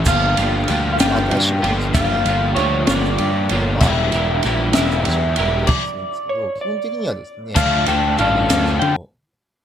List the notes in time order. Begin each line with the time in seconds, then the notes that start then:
0.05 G1 D3 F3 G3 A#3 D4 F4 G4 F5, kick, crash, shaker
0.36 G1 D3 F3 A#3 D4 F4 G4, ride, shaker
0.68 D2 D3 F3 G3 A#3 D4 F4, ride, shaker
0.72 G4
0.93 F5
0.99 G1 D3 F3 A#3 D4 F4 G4 G5, snare, ride, shaker
1.04 G3
1.16 shaker
1.31 G2, ride
1.62 G1 D3 F3 A#3 D4 F4 G4, ride
1.93 G1 D3 F3 G3 A#3 D4 F4 G4 F5, kick, ride, shaker
2.24 G1 F3 A#3 D4 F4 G4, ride, shaker
2.28 D3 A#3
2.54 D2 F3 G3 A#3 D4 G4 C#5, ride, shaker
2.59 D3 A#3 F4
2.87 G1 F3 G3 A#3 D4 F4 G4 D5, snare, ride, shaker
2.91 D3
3.05 shaker
3.18 G2, ride
3.49 G1 D3 F3 A#3 D4 F4 G4 C#5, ride
3.53 A#3
3.80 E1 E3 G3 B3 D4 E4 A#4 E5, kick, crash, shaker
3.85 G4
4.11 E1 B3 D4 E4 G4 A#4, ride, shaker
4.15 G3
4.43 A#1 E3 G3 B3 D4 E4 A#4, ride, shaker
4.47 G4
4.73 E1 B3 E4 G4 A#4 E5, snare, ride, shaker
4.77 E3 G3 D4 E4
4.91 shaker
5.05 E2, ride
5.36 E1 D4 E4 G4 A#4, ride
5.40 G3 B3
5.67 D5, kick, crash
6.29 C#5
6.61 D5
7.55 D2 D3 A3 D4 F4 A4 F5 A5, kick, crash, shaker
7.86 D2 A3 D4 F4 A4 G5, ride, shaker
7.90 D4
8.17 A1 A3 D4 F4 A4 F5, ride, shaker
8.48 D2 D3 A3 D4 F4 A4, snare, ride, shaker
8.67 shaker
8.79 D3 G5, ride